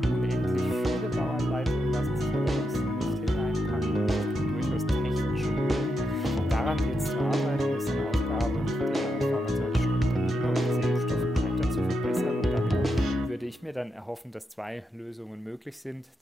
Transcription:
<<
  \new Staff \with { instrumentName = "Vibraphone" } { \time 6/8 \key cis \minor \tempo 4. = 74 fis'8 dis'16 fis'16 dis'16 fis'16 dis'16 fis'16 dis'16 b16 e'8 | fis'8 dis'16 fis'16 dis'16 fis'16 dis'16 fis'16 dis'16 b16 e'8 | fis'8 dis'16 fis'16 dis'16 fis'16 dis'16 fis'16 dis'16 bis16 dis'8 | fis'8 dis'16 fis'16 dis'16 fis'16 dis'16 fis'16 dis'16 b16 e'8 |
dis'8 e'8 fis'16 e'16 gis'16 dis'16 gis'16 dis'16 gis'16 e'16 | dis'8 e'8 fis'16 e'16 gis'16 dis'16 gis'16 dis'16 gis'16 e'16 | dis'8 e'8 fis'16 e'16 gis'16 dis'16 gis'16 dis'16 gis'16 e'16 | dis'8 e'8 fis'16 e'16 gis'16 dis'16 gis'16 dis'16 gis'16 e'16 |
cis'8 r2 r8 | }
  \new Staff \with { instrumentName = "Clean electric guitar" } { \time 6/8 \key cis \minor << { a'8 dis'8 dis'16 fis'16 dis'8 fis'8 gis'8 | b'8 b8 dis'8 b8 dis'8 b'8 | a'8 bis8 fis'8 bis8 fis'8 gis'8 | b'8 b8 dis'8 b8 dis'8 b'8 |
gis'16 b'16 dis'8 b8 dis'8 cis''8 b8 | b'8 dis'8 b8 dis'8 cis''8 b8 | gis'8 dis'16 fis'16 dis'8 dis'16 fis'16 gis'8 dis'8 | gis'8 fis'8 dis'8 fis'8 gis'8 dis'8 |
<gis b dis' b'>8 r2 r8 | } \\ { b,4 fis4 b,4 | cis4 gis4 gis,4 | gis,4 gis4 dis4 | cis4 gis4 gis,4 |
cis4 gis4 gis,4 | cis4 gis4 gis,4 | b,4 fis4 b,4 | b,4 fis4 b,4 |
cis8 r2 r8 | } >> }
  \new Staff \with { instrumentName = "Fingered electric bass" } { \clef bass \time 6/8 \key cis \minor b,,8. fis,8 b,8 r16 a,,16 r16 b,,16 r16 | cis,8. gis,,8 cis8 r16 b,,16 r16 a,,16 r16 | gis,,8. dis,8 gis,8 r16 fis,,16 r16 bis,,16 r16 | cis,8. gis,,8 cis8 r16 b,,16 r16 cis,16 r16 |
cis,8. gis,,16 r16 cis8. cis16 r16 b,,16 r16 | cis,8. gis,,16 r16 cis8. cis16 r16 b,,16 r16 | b,,8. fis,16 r16 b,8. b,16 r16 a,,16 r16 | b,,8. fis,16 r16 b,8. b,16 r16 bis,,16 r16 |
cis,8 r2 r8 | }
  \new DrumStaff \with { instrumentName = "Drums" } \drummode { \time 6/8 <hh bd>8 hh8 hh8 <hh bd sn>8 hh8 hh8 | <hh bd>8 hh8 hh8 <hh bd sn>8 hh8 hh8 | <hh bd>8 hh8 hh8 <hh bd sn>8 hh8 hh8 | <hh bd>8 hh8 hh8 <hh bd sn>8 hh8 sn16 tomfh16 |
<hh bd>8 <hh bd>8 hh8 <hh sn>8 hh8 hh8 | <hh bd>8 <hh bd>8 hh8 <hh sn>8 hh8 hh8 | <hh bd>8 <hh bd>8 hh8 <hh sn>8 hh8 hh8 | <hh bd>8 <hh bd>8 hh8 tommh8 bd16 toml16 tomfh16 sn16 |
<cymc bd>4. r4. | }
>>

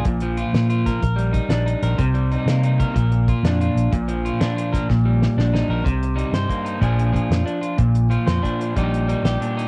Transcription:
<<
  \new Staff \with { instrumentName = "Clean electric guitar" } { \time 12/8 \key bes \mixolydian \tempo 4. = 124 << { r4 f'4 f'8 bes'8 r4 ees'8 d'8 ees'8 bes'8 | r4 ees'8 bes8 ees'8 bes'8 r4 f'8 d'8 f'4 | r4 f'8 d'8 f'8 bes'8 r4. d'8 ees'8 bes'8 | r4 ees'8 c''8 bes8 ees'8 <f d' f' aes'>4 f'4 d'8 f'8 |
r4 f'8 c''8 d'8 f'8 <g d' ees' g'>4 ees'8 g'8 d'8 ees'8 | } \\ { <bes, f>8 f2~ f8 r8 g2~ g8 | c8 g2~ g8 bes,2. | bes,8 f2~ f8 bes,8 g2~ g8 | c4 g4 g,4 bes,4 f2 |
bes,4 f4 bes,4 bes,4 g4 bes,4 | } >> }
  \new Staff \with { instrumentName = "Fingered electric bass" } { \clef bass \time 12/8 \key bes \mixolydian bes,,4. bes,4. bes,,4. bes,,4 bes,,8 | c,4. c4. bes,,4. f,4 bes,,8 | bes,,4. bes,4. bes,,4. bes,,4 bes,,8 | c,4. g,8 r4 bes,,4. f,8 r4 |
bes,,4. f,8 r4 bes,,4. bes,,8 r4 | }
  \new DrumStaff \with { instrumentName = "Drums" } \drummode { \time 12/8 <hh bd>8 hh8 hh8 <hh sn>8 hh8 <hh bd sn>8 <hh bd>8 hh8 <hh bd>8 <hh sn>8 hh8 hh8 | <hh bd>8 hh8 hh8 <hh sn>8 hh8 <hh bd>8 <hh bd>8 hh8 <hh bd>8 <hh sn>8 hh8 hh8 | <hh bd>8 hh8 hh8 <hh sn>8 hh8 <hh bd sn>8 <bd sn>4 sn8 sn8 sn4 | <hh bd>8 hh8 hh8 <hh sn>8 <hh bd>8 hh8 <hh bd>8 hh8 <hh bd>8 <hh sn>8 hh8 hh8 |
<hh bd>8 hh8 hh8 <hh sn>8 <hh bd>8 hh8 <hh bd>8 hh8 hh8 <hh sn>8 hh8 hh8 | }
>>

